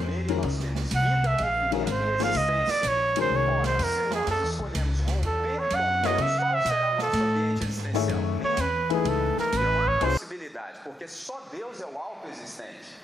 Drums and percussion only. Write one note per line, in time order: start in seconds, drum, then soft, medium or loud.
0.28 ride soft
0.43 ride medium
0.59 snare soft
0.75 snare soft
0.91 hi-hat pedal soft
0.91 ride medium
1.24 ride soft
1.38 ride medium
1.72 ride soft
1.87 hi-hat pedal soft
1.87 ride medium
2.20 snare soft
2.20 ride medium
2.35 ride medium
2.68 snare medium
2.83 hi-hat pedal medium
2.83 ride medium
3.16 ride medium
3.64 snare soft
3.64 ride soft
3.79 hi-hat pedal soft
3.79 ride medium
4.11 snare medium
4.11 ride soft
4.27 snare soft
4.27 ride medium
4.59 kick medium
4.75 hi-hat pedal medium
4.75 ride medium
5.08 snare soft
5.08 ride medium
5.23 ride medium
5.70 hi-hat pedal soft
5.70 ride medium
6.03 snare medium
6.03 ride medium
6.18 ride medium
6.66 hi-hat pedal medium
6.66 ride medium
6.99 snare soft
7.13 ride medium
7.61 hi-hat pedal soft
7.61 ride medium
7.77 snare soft
7.94 snare soft
8.09 ride medium
8.57 hi-hat pedal medium
8.57 ride medium
8.90 ride medium
9.05 ride medium
9.38 snare soft
9.52 hi-hat pedal medium
9.52 ride medium
9.86 kick medium
10.01 ride medium